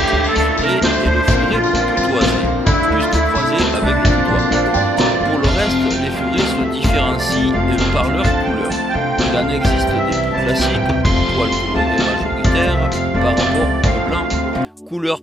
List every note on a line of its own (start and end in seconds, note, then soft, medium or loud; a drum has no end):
0.00 0.34 D3 medium
0.00 0.14 A3 medium
0.00 0.34 A3 medium
0.00 1.26 A3 medium
0.00 0.13 D4 loud
0.00 0.35 D4 medium
0.00 1.25 D4 medium
0.00 0.11 E4 medium
0.00 0.21 E4 medium
0.00 0.34 E4 medium
0.00 1.26 E4 medium
0.00 0.26 G4 loud
0.00 0.22 A4 medium
0.00 0.35 A4 loud
0.00 1.26 A4 medium
0.00 0.22 D5 medium
0.00 tambourine soft
0.12 0.26 D2 medium
0.12 0.34 A3 medium
0.12 0.36 D4 medium
0.12 0.36 E4 medium
0.24 0.61 A4 loud
0.24 tambourine medium
0.34 0.50 D2 medium
0.34 1.26 D3 medium
0.34 0.58 A3 medium
0.34 1.06 A3 loud
0.34 0.58 D4 medium
0.34 1.06 D4 loud
0.34 0.68 E4 medium
0.34 0.58 E4 medium
0.34 1.03 E4 loud
0.34 0.68 A4 medium
0.34 0.58 A4 medium
0.34 0.69 D5 medium
0.34 closed hi-hat medium
0.48 tambourine soft
0.57 0.72 C3 medium
0.57 0.81 D4 soft
0.57 0.81 E4 soft
0.57 0.82 A4 medium
0.57 0.81 A#4 loud
0.57 tambourine loud
0.80 0.95 D2 medium
0.80 1.28 A3 medium
0.80 1.30 D4 medium
0.80 1.14 E4 medium
0.80 1.28 E4 medium
0.80 1.14 A4 medium
0.80 1.28 A4 medium
0.80 1.03 C5 loud
0.80 1.14 D5 medium
0.80 snare medium
0.80 closed hi-hat medium
0.93 tambourine medium
1.04 1.19 D2 medium
1.04 1.27 A3 medium
1.04 1.30 D4 medium
1.04 1.26 E4 medium
1.04 1.53 C5 loud
1.04 tambourine soft
1.26 1.42 A#1 medium
1.26 1.72 A#2 medium
1.26 1.75 A#2 medium
1.26 1.73 D3 loud
1.26 1.75 D3 medium
1.26 1.72 F3 medium
1.26 1.54 A#3 loud
1.26 2.65 C4 medium
1.26 1.52 C4 loud
1.26 1.74 C4 medium
1.26 1.60 D4 medium
1.26 2.64 D4 medium
1.26 2.65 F4 medium
1.26 2.65 A#4 medium
1.26 1.60 A#4 medium
1.26 1.61 C5 medium
1.26 kick loud
1.26 closed hi-hat medium
1.26 tambourine loud
1.31 1.75 D4 loud
1.31 1.51 F4 loud
1.31 1.75 A#4 loud
1.39 tambourine soft
1.51 1.65 A#1 medium
1.51 1.74 C4 medium
1.51 1.75 F4 medium
1.51 2.40 F4 loud
1.55 1.74 A#3 medium
1.64 tambourine medium
1.72 1.87 A#1 medium
1.72 2.65 A#2 medium
1.72 2.65 D3 loud
1.72 1.97 F3 medium
1.72 2.45 A#3 medium
1.72 1.98 C4 medium
1.72 2.44 C4 loud
1.72 2.06 D4 medium
1.72 1.97 D4 medium
1.72 2.42 F4 loud
1.72 2.06 A#4 medium
1.72 1.95 A#4 medium
1.72 2.07 D5 medium
1.72 closed hi-hat medium
1.86 tambourine soft
1.97 2.11 G2 medium
1.97 2.18 F3 soft
1.97 2.18 C4 soft
1.97 2.20 D4 medium
1.97 2.20 A#4 soft
1.97 tambourine loud
2.18 2.35 A#1 medium
2.18 2.43 F3 medium
2.18 2.43 C4 medium
2.18 2.52 D4 medium
2.18 2.42 D4 medium
2.18 2.52 A#4 medium
2.18 2.42 A#4 medium
2.18 2.53 C5 medium
2.18 closed hi-hat medium
2.22 snare medium
2.33 tambourine medium
2.43 2.57 A#1 medium
2.43 2.66 F3 soft
2.43 2.67 A#3 medium
2.43 2.67 C4 medium
2.43 2.66 C4 medium
2.43 2.66 D4 medium
2.43 2.65 F4 medium
2.43 2.66 A#4 medium
2.43 tambourine soft
2.64 2.81 D2 loud
2.64 3.11 D3 medium
2.64 3.13 D3 medium
2.64 4.04 A3 medium
2.64 3.11 A3 medium
2.64 2.91 A3 loud
2.64 4.04 D4 medium
2.64 3.13 D4 medium
2.64 2.90 D4 loud
2.64 3.01 E4 loud
2.64 4.04 E4 medium
2.64 2.99 E4 medium
2.64 3.14 E4 medium
2.64 4.04 A4 medium
2.64 3.00 A4 medium
2.64 3.00 D5 medium
2.64 kick loud
2.64 closed hi-hat medium
2.64 tambourine loud
2.68 2.89 E4 loud
2.68 3.14 A4 loud
2.79 tambourine soft
2.89 3.03 D2 medium
2.89 3.12 A3 medium
2.89 3.13 D4 medium
2.89 3.13 E4 medium
3.00 3.13 F4 loud
3.00 tambourine medium
3.11 3.27 D2 medium
3.11 4.04 D3 medium
3.11 3.57 A3 medium
3.11 3.83 A3 medium
3.11 3.57 D4 medium
3.11 3.82 D4 loud
3.11 3.60 E4 loud
3.11 3.81 E4 loud
3.11 3.59 E4 medium
3.11 3.45 A4 medium
3.11 3.46 D5 medium
3.11 closed hi-hat medium
3.16 3.60 A4 medium
3.23 tambourine soft
3.35 3.50 C3 medium
3.35 tambourine loud
3.58 3.73 D2 medium
3.58 4.05 A3 medium
3.58 3.83 C4 medium
3.58 4.05 D4 medium
3.58 4.06 E4 medium
3.58 3.92 A4 medium
3.58 4.06 A4 medium
3.58 3.93 D5 medium
3.58 snare medium
3.58 closed hi-hat medium
3.69 tambourine medium
3.82 3.96 C2 medium
3.82 4.05 A3 medium
3.82 4.95 D4 medium
3.82 4.05 D4 medium
3.82 4.04 E4 medium
4.04 4.19 A#1 loud
4.04 4.50 A#2 medium
4.04 4.52 A#2 medium
4.04 4.51 D3 medium
4.04 4.51 D3 loud
4.04 4.50 F3 medium
4.04 4.29 A#3 medium
4.04 5.44 C4 medium
4.04 4.51 C4 loud
4.04 4.28 C4 medium
4.04 5.43 D4 medium
4.04 4.39 D4 medium
4.04 4.51 D4 medium
4.04 5.44 F4 medium
4.04 4.27 F4 loud
4.04 4.52 A#4 medium
4.04 4.39 A#4 medium
4.04 5.44 A#4 medium
4.04 4.39 C5 medium
4.04 kick loud
4.04 closed hi-hat medium
4.04 tambourine medium
4.28 4.42 A#1 medium
4.28 4.51 A#3 medium
4.28 4.52 C4 medium
4.28 4.52 F4 medium
4.39 tambourine medium
4.51 4.65 A#1 medium
4.51 5.43 A#2 medium
4.51 5.44 D3 loud
4.51 4.95 F3 medium
4.51 5.22 A#3 loud
4.51 4.96 C4 medium
4.51 5.21 C4 loud
4.51 4.85 D4 medium
4.51 4.97 D4 medium
4.51 5.20 F4 loud
4.51 4.85 A#4 medium
4.51 4.98 A#4 medium
4.51 4.85 C5 medium
4.51 4.74 F5 medium
4.51 closed hi-hat medium
4.70 4.73 F#5 medium
4.70 4.97 G5 medium
4.74 4.89 G2 medium
4.74 5.48 D5 medium
4.74 tambourine loud
4.95 5.12 A#1 medium
4.95 5.42 F3 medium
4.95 5.43 C4 medium
4.95 5.31 D4 medium
4.95 5.45 D4 medium
4.95 5.32 A#4 medium
4.95 5.45 A#4 medium
4.95 5.32 C5 medium
4.95 5.29 F5 medium
4.95 5.31 A#5 loud
4.95 snare medium
4.95 closed hi-hat medium
5.09 tambourine medium
5.20 5.35 G1 medium
5.20 5.44 A#3 medium
5.20 5.44 C4 medium
5.20 5.43 F4 medium
5.20 tambourine soft
5.43 5.62 F1 medium
5.43 6.17 F2 medium
5.43 6.13 C3 medium
5.43 5.89 F3 medium
5.43 6.16 F3 medium
5.43 6.16 A3 medium
5.43 5.91 C4 medium
5.43 6.15 C4 medium
5.43 5.92 F4 medium
5.43 5.92 A4 medium
5.43 5.69 F5 medium
5.43 kick loud
5.43 crash medium
5.48 6.14 F4 medium
5.67 5.85 F1 medium
5.67 5.93 F5 medium
5.90 6.09 F1 medium
5.90 6.14 F3 soft
5.90 6.14 C4 medium
5.90 6.14 F4 medium
5.90 6.13 A4 medium
5.90 6.16 G5 medium
5.90 closed hi-hat medium
6.14 6.32 D2 medium
6.14 6.83 F2 medium
6.14 6.84 C3 medium
6.14 6.85 F3 medium
6.14 6.85 A3 medium
6.14 6.86 C4 medium
6.14 6.37 C4 soft
6.14 6.87 F4 medium
6.14 6.37 F4 soft
6.14 6.38 A4 soft
6.14 6.63 F5 medium
6.37 6.55 D2 medium
6.37 6.61 F3 medium
6.37 6.61 C4 medium
6.37 6.60 F4 medium
6.37 6.59 A4 medium
6.37 snare medium
6.37 closed hi-hat medium
6.60 6.79 D2 medium
6.60 6.82 C4 soft
6.60 6.83 F4 soft
6.60 6.84 A4 soft
6.60 6.72 E5 medium
6.82 7.02 F1 medium
6.82 7.53 F2 medium
6.82 7.53 C3 medium
6.82 7.29 F3 medium
6.82 7.56 F3 medium
6.82 7.55 A3 loud
6.82 7.31 C4 medium
6.82 7.55 C4 loud
6.82 7.31 F4 medium
6.82 7.32 A4 medium
6.82 7.17 F5 medium
6.82 kick loud
6.82 closed hi-hat medium
6.87 7.54 F4 medium
7.07 7.25 C2 medium
7.19 7.55 D5 medium
7.29 7.48 F1 medium
7.29 7.54 F3 medium
7.29 7.55 C4 medium
7.29 7.54 F4 medium
7.29 7.53 A4 medium
7.29 closed hi-hat medium
7.52 7.72 F1 medium
7.52 8.23 A3 medium
7.52 8.25 C4 medium
7.52 8.23 F4 medium
7.52 7.78 F4 soft
7.52 7.78 A4 medium
7.52 8.25 F5 medium
7.56 8.24 F2 medium
7.56 8.24 C3 medium
7.56 8.23 F3 medium
7.56 7.78 C4 soft
7.77 7.95 F1 medium
7.77 8.01 F3 medium
7.77 8.02 C4 medium
7.77 8.02 F4 medium
7.77 8.02 A4 medium
7.77 snare medium
7.77 closed hi-hat medium
8.00 8.19 C#2 medium
8.00 8.25 F4 soft
8.00 8.24 A4 soft
8.05 8.24 C4 soft
8.22 8.42 D2 medium
8.22 8.92 D3 medium
8.22 8.71 D3 medium
8.22 8.69 F3 medium
8.22 8.93 A3 medium
8.22 8.70 C4 medium
8.22 8.94 C4 medium
8.22 8.70 D4 medium
8.22 8.47 A5 loud
8.22 kick loud
8.22 closed hi-hat medium
8.26 8.93 F4 loud
8.26 8.71 A4 medium
8.43 8.70 G5 medium
8.47 8.65 D2 medium
8.69 8.89 D2 medium
8.69 8.94 F3 medium
8.69 8.94 C4 medium
8.69 8.95 D4 medium
8.69 8.93 A4 medium
8.69 8.95 A5 medium
8.69 closed hi-hat medium
8.89 9.40 G5 medium
8.94 9.13 C3 medium
8.94 9.64 D3 medium
8.94 9.64 A3 medium
8.94 9.66 C4 medium
8.94 9.17 C4 soft
8.94 9.18 D4 soft
8.94 9.63 F4 medium
8.94 9.18 A4 medium
9.18 9.36 C3 medium
9.18 9.41 F3 medium
9.18 9.42 C4 medium
9.18 9.42 D4 medium
9.18 9.41 A4 medium
9.18 snare medium
9.18 closed hi-hat medium
9.36 9.63 F5 medium
9.41 9.59 C2 medium
9.41 9.64 C4 soft
9.41 9.65 D4 soft
9.41 9.65 A4 soft
9.61 9.82 C2 medium
9.61 10.33 C3 medium
9.61 9.99 G5 loud
9.61 closed hi-hat medium
9.65 10.12 C3 medium
9.65 10.33 E3 medium
9.65 10.10 G3 medium
9.65 10.34 G3 medium
9.65 10.12 C4 medium
9.65 10.35 C4 medium
9.65 10.12 E4 medium
9.65 10.33 E4 medium
9.65 10.12 G4 medium
9.65 kick loud
9.88 10.06 G2 medium
9.97 10.34 E5 medium
10.11 10.29 C2 medium
10.11 10.56 G3 soft
10.11 10.58 C4 medium
10.11 10.58 E4 medium
10.11 10.59 G4 medium
10.11 closed hi-hat medium
10.32 11.06 C4 medium
10.32 11.03 E4 medium
10.32 10.57 A5 medium
10.36 10.53 C2 medium
10.36 11.04 C3 medium
10.36 11.04 E3 medium
10.36 11.04 G3 medium
10.57 10.76 C2 medium
10.57 10.81 G3 medium
10.57 10.81 C4 medium
10.57 10.81 E4 medium
10.57 10.80 G4 medium
10.57 11.01 G5 loud
10.57 snare medium
10.74 mid tom medium
10.81 11.00 C2 medium
10.81 11.04 C4 soft
10.81 11.05 E4 soft
10.81 11.05 G4 soft
10.89 floor tom medium
11.03 11.23 F1 medium
11.03 11.77 F2 medium
11.03 11.74 C3 medium
11.03 11.50 F3 medium
11.03 11.76 F3 medium
11.03 11.75 A3 medium
11.03 11.50 C4 medium
11.03 11.75 C4 medium
11.03 11.51 F4 medium
11.03 11.74 F4 medium
11.03 11.52 A4 medium
11.03 11.76 C6 loud
11.03 kick loud
11.03 closed hi-hat medium
11.03 crash medium
11.29 11.46 F1 medium
11.50 11.69 F1 medium
11.50 11.74 F3 medium
11.50 11.74 C4 medium
11.50 11.75 F4 medium
11.50 11.74 A4 medium
11.50 closed hi-hat medium
11.74 11.93 D2 medium
11.74 12.43 F2 medium
11.74 12.44 C3 medium
11.74 12.45 F3 medium
11.74 12.46 A3 medium
11.74 12.47 C4 medium
11.74 11.98 C4 soft
11.74 12.47 F4 medium
11.74 11.99 F4 soft
11.74 11.98 A4 soft
11.74 12.23 A5 loud
11.98 12.16 D2 medium
11.98 12.21 F3 medium
11.98 12.22 C4 medium
11.98 12.21 F4 medium
11.98 12.20 A4 medium
11.98 snare medium
11.98 closed hi-hat medium
12.21 12.39 D2 medium
12.21 12.44 C4 soft
12.21 12.45 F4 soft
12.21 12.44 A4 soft
12.21 12.46 F5 medium
12.44 12.62 F1 medium
12.44 13.13 F2 medium
12.44 13.14 C3 medium
12.44 12.92 F3 medium
12.44 13.15 F3 medium
12.44 13.14 A3 loud
12.44 12.92 C4 medium
12.44 13.14 C4 medium
12.44 12.93 F4 medium
12.44 13.14 F4 medium
12.44 12.94 A4 medium
12.44 12.69 D5 loud
12.44 kick loud
12.44 closed hi-hat medium
12.67 12.85 C2 medium
12.71 12.93 E5 medium
12.91 13.09 F1 medium
12.91 13.15 F3 medium
12.91 13.15 C4 medium
12.91 13.15 F4 medium
12.91 13.14 A4 medium
12.91 13.17 F5 medium
12.91 closed hi-hat medium
13.14 13.32 F1 medium
13.14 13.84 F2 medium
13.14 13.84 C3 medium
13.14 13.82 F3 medium
13.14 13.83 A3 medium
13.14 13.83 C4 medium
13.14 13.83 F4 medium
13.14 13.38 F4 soft
13.14 13.38 A4 medium
13.14 13.87 D5 medium
13.18 13.37 C4 soft
13.37 13.55 F1 medium
13.37 13.83 F3 medium
13.37 13.83 C4 medium
13.37 13.84 F4 medium
13.37 13.84 A4 medium
13.37 snare medium
13.37 closed hi-hat medium
13.61 13.79 C#2 medium
13.82 14.02 D2 medium
13.82 14.52 D3 medium
13.82 14.30 D3 medium
13.82 14.29 F3 medium
13.82 14.55 A3 medium
13.82 14.30 C4 medium
13.82 14.53 C4 medium
13.82 14.31 F4 medium
13.82 14.52 F4 loud
13.82 14.32 A4 medium
13.82 14.08 F5 medium
13.82 kick loud
13.82 closed hi-hat medium
14.08 14.26 D2 medium
14.08 14.52 F5 medium
14.30 14.49 D2 medium
14.30 14.54 F3 medium
14.30 14.54 C4 medium
14.30 14.53 F4 medium
14.30 14.52 A4 medium
14.30 closed hi-hat medium
14.53 14.65 C3 medium
14.53 14.65 D3 medium
14.53 14.65 A3 medium
14.53 14.65 C4 medium
14.53 14.65 C4 soft
14.53 14.65 F4 medium
14.53 14.65 F4 soft
14.53 14.65 A4 medium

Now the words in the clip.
du furet est le furet putoisé, puisque croisé avec le putois. Pour le reste, les furets se différencient par leur couleur. Il en existe des plus classiques, poils colorés majoritaires par rapport au blanc, couleur